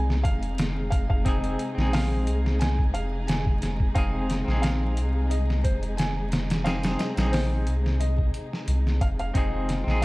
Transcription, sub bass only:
0.00 0.26 C2 medium
0.25 1.56 F1 medium
1.77 2.28 A#1 medium
2.26 2.91 C2 medium
2.94 3.92 F1 medium
3.96 4.44 F1 loud
4.47 4.98 A#1 medium
4.97 5.66 C2 medium
5.65 6.96 F1 medium
7.17 7.68 A#1 medium
7.67 8.31 C2 medium
8.67 9.03 C2 medium
9.01 9.31 F1 medium
9.35 9.83 F1 loud
9.86 10.05 A#1 medium

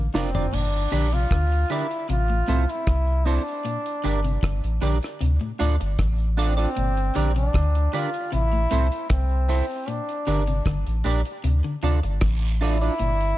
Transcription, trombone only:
0.00 0.11 A#3 medium
0.15 0.56 C4 medium
0.55 1.15 D4 loud
1.13 1.72 F4 loud
1.71 2.09 E4 loud
2.10 2.71 F4 loud
2.69 3.28 E4 loud
3.27 4.82 D4 loud
6.39 7.33 C4 loud
7.37 7.96 D4 loud
7.94 8.32 F4 loud
8.33 9.07 E4 loud
9.10 9.90 C4 medium
9.89 10.66 D4 medium
12.62 13.37 E4 loud

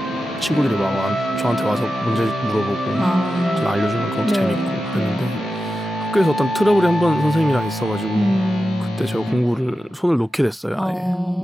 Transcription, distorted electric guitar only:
0.00 0.52 E3 medium
0.00 0.14 A3 medium
0.00 0.14 C4 medium
0.00 0.12 E4 loud
0.13 0.52 A3 medium
0.13 0.54 C4 medium
0.13 0.55 E4 medium
0.52 1.32 C3 medium
0.52 0.95 G3 loud
0.52 0.94 C4 loud
0.52 0.93 E4 loud
0.93 1.34 G3 medium
0.93 1.34 C4 medium
0.93 1.36 E4 medium
1.33 2.11 C3 medium
1.33 1.74 G3 medium
1.33 1.73 C4 medium
1.33 1.72 E4 medium
1.72 2.14 G3 medium
1.72 2.15 C4 medium
1.72 2.15 E4 medium
2.12 2.93 C3 medium
2.12 2.56 G3 medium
2.12 2.54 C4 medium
2.12 2.53 E4 loud
2.53 2.94 G3 medium
2.53 2.95 C4 medium
2.53 2.95 E4 medium
2.94 3.74 C3 medium
2.94 3.36 G3 medium
2.94 3.35 C4 loud
2.94 3.34 E4 loud
3.35 3.75 G3 medium
3.35 3.75 C4 medium
3.35 3.76 E4 medium
3.75 4.54 C3 medium
3.75 4.16 G3 medium
3.75 4.15 C4 loud
3.75 4.14 E4 medium
4.15 4.54 G3 medium
4.15 4.56 C4 medium
4.15 4.57 E4 medium
4.55 5.33 C3 medium
4.55 4.96 G3 medium
4.55 4.95 C4 medium
4.55 4.93 E4 medium
4.95 5.34 G3 medium
4.95 5.34 C4 medium
4.95 5.33 E4 medium
5.34 9.26 A2 loud
5.34 9.28 E3 loud
5.38 9.29 A3 loud

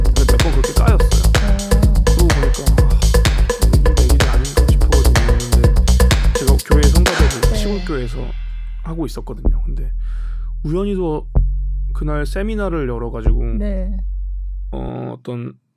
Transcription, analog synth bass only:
0.05 0.14 A1 medium
0.16 0.26 A1 medium
0.29 0.38 A1 medium
0.52 0.61 G1 medium
0.76 0.85 A1 medium
1.00 1.09 A1 medium
1.12 1.21 A1 medium
1.24 1.33 A1 medium
1.48 1.57 A1 medium
1.71 1.80 A1 medium
1.95 2.04 A1 medium
2.07 2.16 A1 medium
2.19 2.28 A1 medium
2.43 2.52 G1 medium
2.67 2.76 A1 medium
2.90 2.99 A1 medium
3.02 3.11 A1 medium
3.14 3.23 A1 medium
3.38 3.47 A1 medium
3.62 3.71 A1 medium
3.86 3.95 B1 medium
3.97 4.07 B1 medium
4.09 4.18 B1 medium
4.33 4.42 A1 medium
4.57 4.66 B1 medium
4.81 4.90 B1 medium
4.92 5.02 B1 medium
5.05 5.14 B1 medium
5.29 5.37 B1 medium
5.52 5.61 B1 medium
5.76 5.85 B1 medium
5.88 5.97 B1 medium
6.00 6.09 B1 medium
6.24 6.33 A1 medium
6.48 6.57 B1 medium
6.71 6.80 B1 medium
6.83 6.92 B1 medium
6.95 7.04 B1 medium
7.19 7.28 B1 medium
7.43 7.52 F#1 medium
7.54 9.43 E1 medium
9.45 11.33 E1 medium
11.35 13.23 F#1 medium
13.26 14.89 F#1 medium

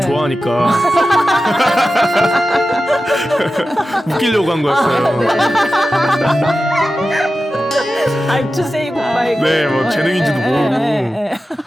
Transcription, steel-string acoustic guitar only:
0.06 0.55 A#2 medium
0.06 0.93 F4 medium
0.41 2.17 G#4 medium
0.60 1.09 F3 medium
0.94 2.02 F4 medium
1.11 1.61 A#2 medium
1.11 2.16 D4 medium
1.65 2.15 F3 medium
2.02 3.25 F4 medium
2.20 2.69 F3 medium
2.20 2.53 A4 medium
2.55 3.07 A4 medium
2.72 3.21 C4 medium
3.08 4.13 A4 medium
3.25 3.75 C3 medium
3.25 4.29 D#4 medium
3.79 4.28 C4 medium
4.14 4.30 A4 medium
4.32 4.81 A#2 medium
4.32 5.18 F4 medium
4.67 6.43 G#4 medium
4.86 5.35 F3 medium
5.19 6.43 F4 medium
5.38 5.88 A#2 medium
5.38 6.43 D4 medium
5.92 6.26 C3 medium
6.26 6.45 D3 medium
6.46 6.95 D#3 medium
6.46 7.34 D#4 medium
6.81 8.60 G4 medium
7.01 7.49 G3 medium
7.35 8.58 D#4 medium
7.54 8.03 A#2 medium
7.54 7.71 A#3 medium
7.71 8.60 C#4 soft
8.06 8.40 C#3 medium
8.41 8.59 C3 medium
8.60 9.09 A#2 medium
8.60 9.50 F4 medium
8.95 10.68 G#4 medium
9.13 9.62 F3 medium
9.50 10.55 F4 medium
9.68 10.17 A#2 medium
9.68 10.68 D4 medium
10.22 10.68 F3 medium
10.57 10.68 F4 medium

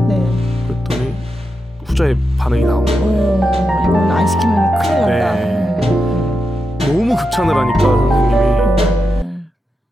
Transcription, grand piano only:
0.00 1.88 A#3 soft
0.00 1.88 C4 soft
0.00 1.89 D4 soft
0.00 1.90 F4 soft
0.00 1.90 G4 soft
0.00 1.18 A4 medium
0.00 1.91 D5 medium
0.00 1.91 G5 medium
2.51 3.84 A#3 soft
2.55 3.86 D4 soft
2.60 3.86 D#4 soft
2.60 3.89 F4 medium
3.18 3.51 D5 medium
3.42 3.63 G5 medium
3.69 3.85 A#5 medium
3.86 5.76 A3 medium
3.86 5.80 C4 medium
3.86 5.83 D#4 soft
3.86 5.83 G4 medium
3.95 4.22 A5 medium
4.16 4.49 A#5 medium
4.39 4.45 A5 medium
4.57 4.75 G5 medium
4.73 4.83 F5 medium
4.89 5.27 D#5 medium
5.78 7.76 A3 medium
5.78 7.78 C4 medium
5.86 7.79 D4 soft
5.90 7.79 F4 medium
7.11 7.43 F5 medium
7.33 7.39 A5 medium
7.53 7.70 C6 medium
7.69 7.79 A#5 medium
7.79 9.22 A3 soft
7.79 9.22 B3 soft
7.79 9.22 D4 soft
7.79 9.22 F4 medium
7.84 8.13 B5 medium
8.10 8.43 G5 medium
8.32 8.54 D5 medium
8.59 8.76 B4 medium
8.83 9.22 B4 medium

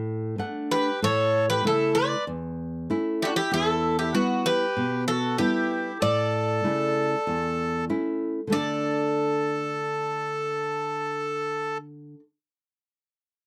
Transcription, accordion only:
0.72 1.00 G4 medium
1.03 1.46 A4 medium
1.51 1.64 G4 medium
1.66 1.94 E4 medium
1.95 2.24 B4 medium
3.22 3.33 D4 medium
3.22 3.28 E4 medium
3.36 3.51 E4 medium
3.54 3.97 E4 medium
4.00 4.14 E4 medium
4.15 4.44 B3 medium
4.46 5.05 G4 medium
5.10 5.38 F#4 medium
5.38 5.98 E4 medium
6.00 7.85 A4 loud
8.51 11.78 A4 medium

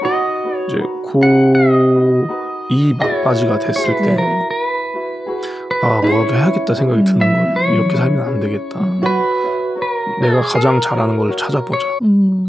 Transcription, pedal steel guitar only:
0.05 0.57 D#5 loud
0.57 0.75 C#5 loud
1.23 1.54 F#5 medium
1.55 3.09 D#5 loud
3.02 3.76 C#5 medium
3.76 3.93 C5 medium
3.93 4.18 B4 medium
4.18 4.50 A#4 medium
4.51 4.62 A#4 medium
4.62 5.70 B4 medium
5.71 6.04 B4 medium
6.04 6.75 C#5 medium
7.21 7.55 E5 medium
7.56 9.06 C#5 medium
9.06 9.82 B4 medium
9.82 9.93 B4 medium
9.93 10.24 A#4 medium
10.23 10.56 G#4 medium
10.55 11.68 A#4 medium
11.73 12.00 C#5 medium

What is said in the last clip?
이제 고2 막바지가 됐을 때 아, 뭐라도 해야겠다 생각이 음. 드는 거예요. 이렇게 살면 안 되겠다. 음. 내가 가장 잘하는 걸 찾아보자. 음.